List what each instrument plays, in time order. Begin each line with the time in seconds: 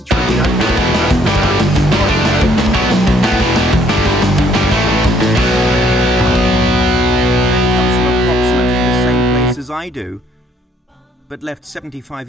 0.11 picked electric bass B1, distorted electric guitar B2 F#3 B3, kick, open hi-hat
0.28 picked electric bass B1, distorted electric guitar B2 F#3, snare
0.44 picked electric bass B1, distorted electric guitar B2 F#3, kick, open hi-hat
0.60 picked electric bass A2, distorted electric guitar B2 F#3 B3, snare
0.69 kick
0.77 picked electric bass E1, distorted electric guitar E2 B2 E3, kick, open hi-hat
0.93 picked electric bass E1, distorted electric guitar E2 B2 E3, snare
1.10 picked electric bass E1, distorted electric guitar E2 B2, kick, open hi-hat
1.26 picked electric bass G1, distorted electric guitar G2 D3 G3, snare
1.35 kick
1.43 picked electric bass G1, distorted electric guitar G2 D3 G3, kick, open hi-hat
1.60 picked electric bass G1, distorted electric guitar G2 D3, snare
1.76 picked electric bass G1, distorted electric guitar G2 D3, kick, open hi-hat
1.92 picked electric bass G1, distorted electric guitar G2 D3 G3, snare
2.01 kick
2.08 picked electric bass F#1, distorted electric guitar D3 A3 D4, kick, open hi-hat
2.25 picked electric bass F#1, distorted electric guitar D3 A3 D4, snare
2.40 picked electric bass F#1, distorted electric guitar D3 A3, kick, open hi-hat
2.57 picked electric bass C#2, distorted electric guitar D3 A3, snare
2.66 kick
2.74 picked electric bass B1, distorted electric guitar B2 F#3 B3, kick, open hi-hat
2.90 picked electric bass B1, distorted electric guitar B2 F#3, snare
3.07 picked electric bass B1, distorted electric guitar B2 F#3, kick, open hi-hat
3.23 picked electric bass A2, distorted electric guitar B2 F#3 B3, snare
3.32 kick
3.39 picked electric bass E1, distorted electric guitar E2 B2 E3, kick, open hi-hat
3.55 picked electric bass E1, distorted electric guitar E2 B2 E3, snare
3.72 picked electric bass E1, distorted electric guitar E2 B2, kick, open hi-hat
3.88 picked electric bass G1, distorted electric guitar G2 D3 G3, snare
3.98 kick
4.05 picked electric bass G1, distorted electric guitar G2 D3 G3, kick, open hi-hat
4.21 picked electric bass G1, distorted electric guitar G2 D3, snare
4.38 picked electric bass G1, distorted electric guitar G2 D3, kick, open hi-hat
4.54 picked electric bass G1, distorted electric guitar G2 D3 G3, snare
4.63 kick
4.71 picked electric bass A1, distorted electric guitar A2 E3 A3, kick, snare
4.87 picked electric bass A1, distorted electric guitar A2 E3 A3
5.04 picked electric bass A1, distorted electric guitar A2 E3, kick, snare
5.20 distorted electric guitar A2 E3, picked electric bass A2, snare
5.36 picked electric bass B1, distorted electric guitar B2 F#3, kick, crash
5.40 distorted electric guitar B3
6.20 mid tom
6.27 floor tom
6.35 kick